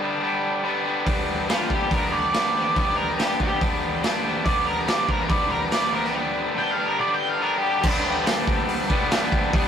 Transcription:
Already playing: G2 D3 D4 G4 B4
0.00 G3 B3 D4 E5
0.09 F5
0.21 D3 G3 B3 D4 G5
0.63 D3 G3 B3 D4 A5
0.84 G3 B3 D4
1.04 G2 D3 G3 B3 D4 G4, kick, open hi-hat
1.08 D4 B4
1.48 G2 D3 G3 B3 D4 F4, snare, open hi-hat
1.70 G3 B3 D4, kick
1.74 G4
1.90 D3 G3 B3 D4 A#4, kick, open hi-hat
2.11 D5
2.33 D3 G3 B3 D4, snare, open hi-hat
2.54 G3 B3 D4
2.76 G2 D3 G3 B3 D4, kick, open hi-hat
2.97 A#4
3.19 G2 D3 G3 B3 D4 G4, snare, open hi-hat
3.40 G3 B3 D4 G4, kick
3.61 D3 G3 B3 D4, kick, open hi-hat
4.02 D3 G3 B3 D4, snare, open hi-hat
4.23 G3 B3 D4
4.42 G2 D4 G4 B4 D5
4.46 D3 G3 B3 D4, kick, open hi-hat
4.67 A#4
4.87 G2 D3 G3 B3 D4 D5, snare, open hi-hat
5.08 G3 B3 D4 A#4, kick
5.29 D3 G3 B3 D4 D5, kick, open hi-hat
5.50 A#4
5.71 D3 G3 B3 D4 D5, snare, open hi-hat
5.92 G3 B3 D4 A#4
6.05 snare
6.13 G2 D3 G3 B3 D4
6.55 G2 D3 G3 B3 D4 G5
6.71 F5
6.77 G3 B3 D4
6.86 A#4
6.98 D3 G3 B3 D4 D5
7.14 G5
7.29 F5
7.40 D3 G3 B3 D4 A#4
7.58 D4 G4
7.63 G3 B3
7.82 G2 D3 G3 B3 D4 G4, kick, crash
7.87 B4
8.26 snare, open hi-hat
8.48 kick
8.69 open hi-hat
8.89 G2 D3 G3 B3 D4, kick
9.11 G2 D3 G3 B3 D4, snare, open hi-hat
9.32 kick
9.53 G2 D3 G3 B3 D4, kick, open hi-hat

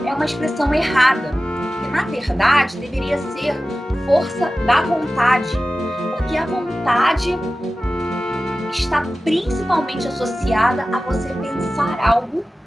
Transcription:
Already playing: C4 D#4
0.15 A#1 A#3 F4, snare
0.42 F#3 A#3
0.47 snare
0.63 D#2 D#4 F#4, kick
0.87 F#3 A#3
0.92 snare
1.09 F#3 A#3
1.14 snare
1.30 F2 F4 A4, kick
1.56 F3 A3
1.61 snare
1.70 snare
1.78 C2, snare
2.04 F3 A3, snare
2.19 snare
2.27 F2, kick
2.42 snare
2.51 F3 A3, snare
2.72 F3 A3, snare
2.84 snare
2.93 F#2, kick
2.97 F#4 A#4
3.06 snare
3.19 F#3 A#3, snare
3.23 F4 A4
3.41 C#2, snare
3.46 F#4 A#4 C5
3.50 A4
3.63 F#4 A#4
3.67 F#3 A#3, snare
3.89 F#2, kick
3.94 A#4 C#5
4.13 F#3 A#3, snare
4.35 F#3 A#3, snare
4.56 F2 A4 C5, kick
4.70 snare
4.81 F3 A3 F#4 A#4, snare
5.03 C2 A4 C5, snare
5.30 F3 A3, snare
5.52 F2 C5 D#5, kick
5.77 F3 A3, snare
5.97 F3 A3, snare
6.19 D#2 D#4 F#4, kick
6.33 snare
6.45 F#3 A#3 C4 D#4, snare
6.65 A#1 A#3 F4, snare
6.93 F#3 A#3 D#4 F#4, snare
7.15 D#2 F#4 A#4, kick
7.40 F#3 A#3, snare
7.60 F#3 A#3, snare
7.76 F#4 A#4
7.80 F2 F4 A4, kick
7.98 snare
8.09 F3 A3, snare
8.30 C2, snare
8.46 snare
8.57 F3 A3, snare
8.78 F2, kick
8.90 snare
9.02 F3 A3, snare
9.13 snare
9.24 F3 A3, snare
9.45 F#2 F#3 A#3 F#4, kick
9.61 snare
9.72 F#3 A#3, snare
9.94 C#2 F#3 A#3, snare
9.99 F4
10.20 F#3 A#3, snare
10.41 F#2 F#3 A#3, kick
10.47 F#4
10.66 F#3 A#3, snare
10.86 F#3 A#3
10.92 snare
11.08 F2 F3 A3, kick
11.27 snare
11.34 F3 A3
11.41 A4
11.55 C2 F3 A3
11.62 snare
11.81 F3 A3
11.86 snare
12.03 F2 F3 A3, kick

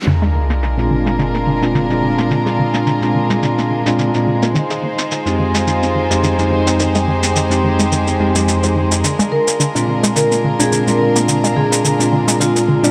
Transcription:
0.07 D3 G#3 D4 F4 A#4, sub drop, shaker
0.22 G#3, shaker
0.35 D3
0.50 A#3, shaker
0.63 D3, shaker
0.77 A#2 G#3 C4 D4 F4, shaker
0.91 D3
1.06 G#3, shaker
1.19 D3, shaker
1.34 A#3, shaker
1.47 D3
1.61 A#2 G#3 C4 D4 F4, shaker
1.75 D3, shaker
1.89 A#2 G#3 C4 D4 F4, shaker
2.03 D3
2.18 A#3, shaker
2.31 D3, shaker
2.46 G#3, shaker
2.59 D3
2.74 A#3, shaker
2.87 D3, shaker
3.01 A#2 G#3 C4 D4 F4, shaker
3.15 D3
3.30 G#3, shaker
3.43 D3, shaker
3.58 A#3, shaker
3.71 D3
3.86 A#2 G#3 C4 D4 F4, shaker
3.99 D3, shaker
4.14 A#2 G#3 C4 D4 F4, shaker
4.27 D3
4.42 A#3, shaker
4.55 D#3 D#4 F4 C5, shaker
4.70 G#3, shaker
4.83 D#3
4.98 C4, shaker
5.11 D#3, shaker
5.26 F2 G#3 C4 D#4 G4, shaker
5.39 D#3
5.55 G#3, shaker
5.67 D#3, shaker
5.83 C4, shaker
5.95 D#3
6.10 F2 G#3 C4 D#4 G4, shaker
6.24 D#3, shaker
6.38 F2 G#3 C4 D#4 G4, shaker
6.51 D#3
6.67 C4, shaker
6.79 D#3 G4, shaker
6.95 G#3, shaker
7.08 D#3
7.23 C4, shaker
7.36 D#3, shaker
7.50 F2 G#3 C4 D#4 G4, shaker
7.64 D#3
7.79 G#3, shaker
7.92 D#3, shaker
8.07 C4, shaker
8.20 F2 G#3 C4 D#4 G4
8.35 F2 G#3 C4 D#4 G4, shaker
8.48 F3, shaker
8.63 F3, shaker
8.76 D#3
8.91 D#4, shaker
9.04 D3 D4 F4 A#4, shaker
9.19 G#3, shaker
9.32 D3 A#4
9.47 A#3, shaker
9.60 D3, shaker
9.75 A#2 G#3 C4 D4 F4, shaker
9.88 D3
10.03 G#3, shaker
10.16 D3 A#4, shaker
10.32 A#3, shaker
10.44 D3
10.59 A#2 G#3 C4 D4 F4 G#4, shaker
10.72 D3, shaker
10.86 A#2 G#3 C4 D4 F4 A#4, shaker
11.01 D3
11.16 A#3, shaker
11.28 D3, shaker
11.44 G#3, shaker
11.56 D3 G#4
11.71 A#3 G#4, shaker
11.85 D3, shaker
11.99 A#2 G#3 C4 D4 F4, shaker
12.12 D3
12.28 G#3, shaker
12.40 D3 F4, shaker
12.56 A#3, shaker
12.68 D3
12.83 A#2 G#3 C4 D4 F4, shaker

